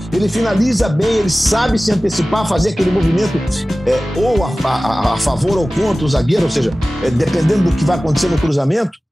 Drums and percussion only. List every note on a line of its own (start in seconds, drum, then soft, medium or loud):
0.12 snare loud
0.12 closed hi-hat medium
0.34 closed hi-hat medium
0.57 closed hi-hat medium
0.79 kick medium
0.79 closed hi-hat medium
1.01 snare loud
1.01 closed hi-hat medium
1.24 closed hi-hat medium
1.46 kick medium
1.46 closed hi-hat medium
1.68 kick medium
1.68 closed hi-hat medium
1.91 snare loud
1.91 closed hi-hat medium
2.14 closed hi-hat medium
2.36 closed hi-hat medium
2.58 kick medium
2.58 closed hi-hat medium
2.80 snare medium
2.80 closed hi-hat medium
3.03 kick medium
3.03 closed hi-hat medium
3.25 closed hi-hat medium
3.47 kick medium
3.47 closed hi-hat soft
3.69 snare loud
3.69 closed hi-hat medium
3.92 closed hi-hat medium
4.15 closed hi-hat medium
4.37 kick medium
4.37 closed hi-hat soft
4.59 snare loud
4.59 closed hi-hat medium
4.82 closed hi-hat medium
5.04 kick medium
5.04 closed hi-hat medium
5.27 kick medium
5.27 closed hi-hat medium
5.50 snare medium
5.50 closed hi-hat medium
5.72 closed hi-hat medium
5.94 closed hi-hat medium
6.16 kick medium
6.16 closed hi-hat medium
6.38 snare medium
6.38 closed hi-hat medium
6.62 snare medium
6.72 floor tom medium
6.83 kick loud
6.83 crash loud
7.05 closed hi-hat medium
7.16 closed hi-hat medium
7.27 snare loud
7.27 closed hi-hat medium
7.49 closed hi-hat medium
7.71 kick medium
7.71 closed hi-hat medium
7.94 closed hi-hat medium
8.16 snare loud
8.16 closed hi-hat medium
8.37 kick loud
8.37 closed hi-hat medium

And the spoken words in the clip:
ele finaliza bem, ele sabe se antecipar, fazer aquele movimento é, ou a, a, a, favor ou contra o zagueiro, ou seja, é, dependendo do que vai acontecer no cruzamento.